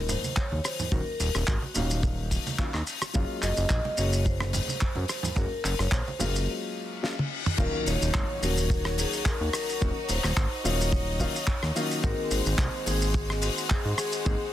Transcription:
Already playing: analog synth bass D#1, grand piano D#3 F#3 A#3 C#4 F#4, vibraphone A#4
0.09 vibraphone C5, open hi-hat, low conga, shaker
0.24 high conga, shaker
0.36 vibraphone C#5, kick, clap, shaker
0.52 analog synth bass D#2, muted conga
0.64 vibraphone C5, cross-stick, open hi-hat, shaker
0.79 low conga, shaker
0.92 analog synth bass D#1, grand piano D#3 F#3 A#3 C#4 F#4, vibraphone A#4, kick, low conga, shaker
1.20 analog synth bass D#1, open hi-hat, shaker
1.35 analog synth bass D#1, cross-stick, shaker
1.47 analog synth bass G#1, vibraphone F#4, kick, clap, shaker
1.62 muted conga
1.74 analog synth bass D#1, grand piano D#3 F#3 A#3 C#4 F5, open hi-hat, low conga, shaker
1.91 shaker
2.03 kick, shaker
2.31 kick, open hi-hat, shaker
2.47 high conga, shaker
2.58 grand piano D#3 F#3 A#3 C#4 F4, kick, clap, shaker
2.74 analog synth bass D#2, cross-stick, clap
2.87 open hi-hat, shaker
3.02 cross-stick, shaker
3.13 analog synth bass F#1, grand piano F#3 G#3 A#3 C#4 F4, kick, shaker
3.42 analog synth bass F#1, vibraphone D#5, clap, open hi-hat, muted conga, shaker
3.57 analog synth bass F#1, shaker
3.70 analog synth bass A#1, kick, clap, shaker
3.85 muted conga
3.97 analog synth bass F#1, grand piano F#3 G#3 A#3 C#4 F#4, vibraphone C#5, open hi-hat, shaker
4.13 shaker
4.25 vibraphone C5, kick, shaker
4.40 cross-stick, muted conga
4.53 open hi-hat, low conga, shaker
4.68 high conga, shaker
4.81 kick, clap, shaker
4.95 analog synth bass F#2, muted conga
5.08 cross-stick, open hi-hat, shaker
5.23 low conga, shaker
5.36 analog synth bass F#1, grand piano F#3 G#3 A#3 C#4 F#4, vibraphone A#4, kick, low conga, shaker
5.64 analog synth bass F#1, clap, open hi-hat, shaker
5.79 analog synth bass F#1, vibraphone C#5, cross-stick, shaker
5.92 analog synth bass A#1, vibraphone C5, kick, clap, shaker
6.08 muted conga
6.19 analog synth bass F#1, grand piano F#3 G#3 A#3 C#4 F4, vibraphone A#4, open hi-hat, low conga, shaker
6.36 shaker
6.48 reverse cymbal
7.03 grand piano F#3 G#3 A#3 C#4 F4, snare
7.19 high tom
7.46 mid tom
7.58 analog synth bass D#1, grand piano D#3 F#3 A#3 C#4 F4, violin section D#4 F#4 C#5, vibraphone A#4, kick, crash, impact, shaker
7.86 analog synth bass D#1, vibraphone C#5, open hi-hat, shaker
8.02 analog synth bass D#1, shaker
8.14 analog synth bass G#1, kick, clap, shaker
8.41 analog synth bass D#1, grand piano D#3 F#3 A#3 C#4 F#4, vibraphone A#4, open hi-hat, shaker
8.57 shaker
8.70 kick, shaker
8.85 cross-stick
8.98 vibraphone G#4, open hi-hat, shaker
9.13 shaker
9.26 vibraphone A#4, kick, clap, shaker
9.41 analog synth bass D#2
9.53 vibraphone A#4, cross-stick, open hi-hat, shaker
9.69 shaker
9.81 analog synth bass D#1, grand piano D#3 F#3 A#3 C#4 F#4, violin section D#5, kick, shaker
10.03 vibraphone C#5
10.09 analog synth bass D#1, vibraphone C5, open hi-hat, shaker
10.24 analog synth bass D#1, cross-stick, clap, shaker
10.37 analog synth bass G#1, kick, clap, shaker
10.64 analog synth bass D#1, grand piano D#3 F#3 A#3 C#4 F4, vibraphone C#5, open hi-hat, shaker
10.81 shaker
10.92 kick, shaker
11.20 grand piano D#3 F#3 A#3 C#4 F4, kick, open hi-hat, shaker
11.36 shaker
11.47 kick, clap, shaker
11.63 analog synth bass D#2, cross-stick
11.75 grand piano D#3 F#3 A#3 C#4 F4, open hi-hat, shaker
11.91 shaker
12.03 analog synth bass G#1, grand piano D#3 G#3 A#3 C4 F#4, violin section G#3 F#4 C5, vibraphone A#4, kick, shaker
12.31 analog synth bass G#1, vibraphone C5, open hi-hat, shaker
12.46 analog synth bass G#1, shaker
12.58 analog synth bass C2, kick, clap, shaker
12.86 analog synth bass G#1, grand piano D#3 G#3 A#3 C4 G#4, vibraphone G#4, open hi-hat, shaker
13.02 shaker
13.14 kick, shaker
13.30 cross-stick
13.42 vibraphone F#4, open hi-hat, shaker
13.58 shaker
13.70 vibraphone G#4, kick, clap, shaker
13.85 analog synth bass G#2
13.98 vibraphone G#4, cross-stick, open hi-hat, shaker
14.12 shaker
14.25 analog synth bass G#1, grand piano D#3 G#3 A#3 C4 G#4, kick, shaker

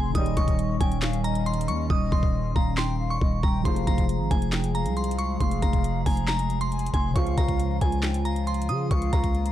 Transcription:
Already playing: 808-style bass F1, analog synth pad F3 C4 G#4, tine electric piano F4 G#4 C5, synth bell G#5, flute C6
0.10 tine electric piano D#3 D#4
0.15 808-style bass D#1, brass ensemble D#2 C#3 G3, analog synth pad D#3 G3 C#4, tine electric piano G3, flute D#5, synth bell D#6, kick, closed hi-hat
0.20 tine electric piano C#5
0.26 closed hi-hat
0.37 808-style bass D#1, synth bell C#6, kick, closed hi-hat
0.48 kick, closed hi-hat
0.59 closed hi-hat
0.81 808-style bass D#1, flute G5, synth bell G#5, kick, closed hi-hat
0.92 closed hi-hat
1.02 flute F5, snare, clap, closed hi-hat
1.13 closed hi-hat
1.24 flute D#5, synth bell A#5, closed hi-hat
1.35 closed hi-hat
1.46 synth bell C6, closed hi-hat
1.54 closed hi-hat
1.61 closed hi-hat
1.68 808-style bass D#2, synth bell C#6, closed hi-hat
1.90 808-style bass D#1, flute D#5, synth bell D#6, kick
2.12 808-style bass D#1, synth bell C6, kick
2.23 kick
2.56 808-style bass D#1, flute F5, synth bell A#5, kick
2.77 flute G5, synth bell C6, snare, clap
3.00 flute F5
3.10 synth bell C#6
3.21 808-style bass D#1, flute D#5, kick
3.43 808-style bass D#1, flute G5, synth bell A#5, kick
3.61 tine electric piano F3 F4
3.65 808-style bass F1, brass ensemble C2 G#2 F3, analog synth pad F3 G#3 G#4, tine electric piano G#4, flute F5, synth bell C6, kick, closed hi-hat
3.70 tine electric piano C5
3.76 closed hi-hat
3.87 808-style bass F1, synth bell A#5, kick, closed hi-hat
3.98 kick, closed hi-hat
4.09 closed hi-hat
4.20 808-style bass G#1
4.31 808-style bass F1, synth bell G#5, flute G#5, kick, closed hi-hat
4.42 closed hi-hat
4.52 flute G5, snare, clap, closed hi-hat
4.64 closed hi-hat
4.75 flute F5, synth bell A#5, closed hi-hat
4.86 808-style bass C2, closed hi-hat
4.97 synth bell C6, closed hi-hat
5.04 closed hi-hat
5.11 closed hi-hat
5.19 synth bell C#6, closed hi-hat
5.40 808-style bass F1, flute F5, synth bell C6, kick, closed hi-hat
5.51 closed hi-hat
5.62 808-style bass F1, synth bell A#5, kick, closed hi-hat
5.73 kick, closed hi-hat
5.84 closed hi-hat
6.06 808-style bass F1, synth bell G#5, flute A#5, kick, open hi-hat
6.17 closed hi-hat
6.28 synth bell A#5, snare, clap, closed hi-hat
6.39 closed hi-hat
6.50 closed hi-hat
6.61 synth bell C6, closed hi-hat
6.72 flute G#5, closed hi-hat
6.79 closed hi-hat
6.86 closed hi-hat
6.94 808-style bass F1, synth bell G#5, flute C6, kick, closed hi-hat
7.11 tine electric piano C#3 C#5
7.15 808-style bass C#2, brass ensemble C#2 C3 F3, analog synth pad F3 F4, tine electric piano F4, flute F5, synth bell C#6, kick, closed hi-hat
7.20 tine electric piano C5
7.27 closed hi-hat
7.38 808-style bass C#2, synth bell A#5, kick, closed hi-hat
7.48 kick, closed hi-hat
7.60 closed hi-hat
7.81 808-style bass C#2, flute G#5, synth bell G#5, kick, closed hi-hat
7.92 closed hi-hat
8.03 flute G5, snare, clap, closed hi-hat
8.14 closed hi-hat
8.25 flute F5, synth bell A#5, closed hi-hat
8.36 closed hi-hat
8.47 synth bell C6, closed hi-hat
8.54 closed hi-hat
8.62 closed hi-hat
8.69 808-style bass C#3, synth bell D#6, closed hi-hat
8.91 808-style bass C#2, analog synth pad A#3, flute F5, synth bell C#6, kick, closed hi-hat
9.02 closed hi-hat
9.13 808-style bass C#2, synth bell A#5, kick, closed hi-hat
9.24 kick, closed hi-hat
9.35 closed hi-hat
9.46 closed hi-hat

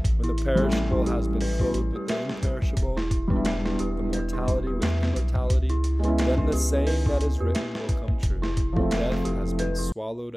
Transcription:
0.04 sub bass A1, kick, closed hi-hat
0.24 synth bell E4, closed hi-hat
0.38 closed hi-hat
0.55 felt piano G3 A3, synth bell E4, closed hi-hat
0.60 felt piano C#4 E4
0.72 synth bell E5, snare, closed hi-hat
0.92 synth bell E4, kick
1.06 sub bass A1, synth bell G4, closed hi-hat
1.41 synth bell B4, open hi-hat
1.60 synth bell E4, kick
1.74 sub bass A1, closed hi-hat
1.96 synth bell G4
2.08 synth bell E5, snare, closed hi-hat
2.29 snare
2.43 kick, closed hi-hat
2.62 kick
2.77 sub bass E1, kick, closed hi-hat
2.97 synth bell E4, snare
3.11 kick, closed hi-hat
3.28 felt piano G3 B3, synth bell E4, kick
3.33 felt piano D4 E4
3.45 synth bell E5, snare, closed hi-hat
3.65 synth bell E4, snare
3.79 sub bass E1, synth bell G4, closed hi-hat
4.13 synth bell B4, closed hi-hat
4.33 synth bell E4
4.48 kick, closed hi-hat
4.67 synth bell G4
4.82 sub bass E2, synth bell E5, snare, closed hi-hat
5.03 snare
5.16 sub bass B1, closed hi-hat
5.36 kick
5.50 sub bass C#2, kick, closed hi-hat
5.69 synth bell E4, closed hi-hat
5.84 closed hi-hat
5.99 felt piano G#3 B3
6.04 felt piano C#4, synth bell E4, closed hi-hat
6.08 felt piano E4
6.18 synth bell E5, snare, closed hi-hat
6.38 synth bell E4, kick
6.52 sub bass C#2, synth bell G4, closed hi-hat
6.87 synth bell B4, open hi-hat
7.06 synth bell E4, kick
7.21 closed hi-hat
7.41 sub bass E2, synth bell G4
7.55 synth bell E5, snare, closed hi-hat
7.75 snare
7.89 kick, closed hi-hat
8.08 kick
8.23 sub bass F1, kick, closed hi-hat
8.42 synth bell E4, snare
8.57 kick, closed hi-hat
8.73 felt piano F3 A3, kick
8.77 felt piano C4, synth bell E4
8.81 felt piano E4
8.91 synth bell E5, snare, closed hi-hat
9.11 synth bell E4, snare
9.25 sub bass F1, synth bell G4, closed hi-hat
9.59 synth bell B4, closed hi-hat
9.79 synth bell E4

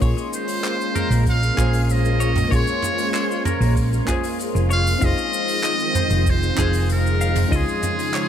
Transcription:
0.00 fingered electric bass A#1, string machine G#3 A#3 C#4 F4, fm electric piano A#3 C#4 F4 G#4, clean electric guitar C#5, kick, open hi-hat, shaker
0.05 fm electric piano C6
0.18 shaker
0.33 muted trumpet C5, shaker
0.48 open hi-hat, shaker
0.64 clean electric guitar C5, clap, open hi-hat, shaker
0.81 shaker
0.95 clean electric guitar A#4, mid tom, shaker
1.10 fingered electric bass A#1, open hi-hat, shaker
1.26 muted trumpet F5, kick, open hi-hat, shaker
1.43 shaker
1.54 fingered electric bass A#1, fm electric piano A#3 C#4 F4, clean electric guitar G#4, kick, clap
1.59 fm electric piano G#4 C5, shaker
1.73 open hi-hat, shaker
1.83 muted trumpet F5
1.89 muted trumpet D#5, open hi-hat, shaker
2.05 shaker
2.20 clean electric guitar C#5, shaker
2.35 mid tom, open hi-hat, shaker
2.49 fingered electric bass A#1, fm electric piano A#3 C#4 F4, clean electric guitar C#5, kick, open hi-hat
2.53 fm electric piano G#4 C6, muted trumpet C#5, shaker
2.67 shaker
2.82 mid tom, shaker
2.98 open hi-hat, shaker
3.14 clean electric guitar C5, clap, open hi-hat, shaker
3.31 shaker
3.45 clean electric guitar A#4, mid tom, shaker
3.60 fingered electric bass A#1, open hi-hat, shaker
3.77 kick, open hi-hat, shaker
3.93 shaker
4.05 fm electric piano A#3 C#4 F4, clean electric guitar G#4, kick, clap, mid tom, shaker
4.10 fm electric piano G#4 C5
4.23 open hi-hat, shaker
4.39 open hi-hat, shaker
4.55 fingered electric bass F1, shaker
4.70 clean electric guitar C#5, muted trumpet F5, shaker
4.87 open hi-hat, shaker
4.99 fingered electric bass F1, string machine D#3 F3 G#3 C4, fm electric piano C4 D#4 F4, clean electric guitar F5, kick, open hi-hat, shaker
5.04 fm electric piano G#4 C5, muted trumpet D#5
5.18 shaker
5.33 shaker
5.48 open hi-hat, shaker
5.64 clean electric guitar D#5, clap, open hi-hat, shaker
5.80 shaker
5.95 clean electric guitar C5, mid tom, shaker
6.10 fingered electric bass F1, open hi-hat, shaker
6.26 muted trumpet C5, kick, open hi-hat, shaker
6.43 shaker
6.55 fingered electric bass F1, fm electric piano C4 D#4 F4, clean electric guitar G#4, kick, clap
6.59 fm electric piano G#4 C5, shaker
6.73 open hi-hat, shaker
6.89 muted trumpet A#4, open hi-hat, shaker
7.07 shaker
7.21 clean electric guitar F5, shaker
7.35 mid tom, open hi-hat, shaker
7.49 fingered electric bass C#2, string machine C#3 D#4, fm electric piano C#4 D#4 F4, clean electric guitar D#5, kick, open hi-hat, shaker
7.54 fm electric piano G#4 C6, muted trumpet G#4
7.68 shaker
7.83 mid tom, shaker
7.99 open hi-hat, shaker
8.14 clean electric guitar C#5, clap, open hi-hat, shaker

